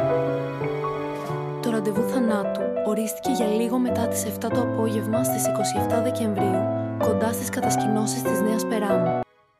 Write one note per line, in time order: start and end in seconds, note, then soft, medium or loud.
0.00 0.59 C#3 medium
0.00 0.57 E4 soft
0.00 0.57 G4 soft
0.09 0.61 B4 medium
0.27 0.60 C#4 soft
0.60 1.27 D3 soft
0.60 0.94 D4 soft
0.60 1.25 G4 soft
0.60 1.63 A4 soft
0.96 1.27 D4 soft
1.29 1.95 D3 soft
1.29 1.61 D4 soft
1.29 1.92 F#4 soft
1.63 1.95 D4 soft
1.95 2.48 G3 soft
1.95 3.21 D4 soft
1.95 2.12 B4 medium
2.12 2.29 C5 medium
2.28 2.45 D5 medium
2.44 2.61 E5 medium
2.60 3.12 B3 soft
2.60 2.77 D5 medium
2.76 3.25 E5 medium
3.25 3.76 F#3 soft
3.25 3.84 D4 soft
3.25 3.41 F#5 medium
3.41 3.88 D5 medium
3.88 4.38 G2 soft
3.88 4.47 B3 soft
3.88 4.03 E5 medium
4.03 4.51 D5 medium
4.50 5.01 A2 medium
4.50 5.72 C4 soft
4.50 5.13 C5 medium
5.13 5.64 C3 soft
5.13 5.29 E5 medium
5.29 5.44 F#5 medium
5.45 5.60 E5 medium
5.60 5.76 F#5 medium
5.76 6.26 G#2 medium
5.76 6.35 B3 soft
5.76 5.92 G#5 medium
5.91 6.38 E5 medium
6.38 6.88 A2 medium
6.38 6.97 C4 soft
6.38 6.54 F#5 medium
6.54 7.01 E5 medium
7.01 7.51 G2 medium
7.01 7.59 B3 soft
7.01 7.63 D5 medium
7.62 8.13 C3 medium
7.62 8.22 C4 soft
7.62 7.78 F#5 medium
7.78 8.25 G5 medium
8.25 8.77 F#3 medium
8.25 8.86 C4 soft
8.25 8.90 C5 medium
8.90 9.23 B2 medium
8.90 9.23 D4 soft
8.90 9.06 E5 medium
9.06 9.23 F#5 medium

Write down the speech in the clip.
Το ραντεβού θανάτου ορίστηκε για λίγο μετά τις 7 το απόγευμα στις 27 Δεκεμβρίου κοντά στις κατασκηνώσεις της Νέας Περάμου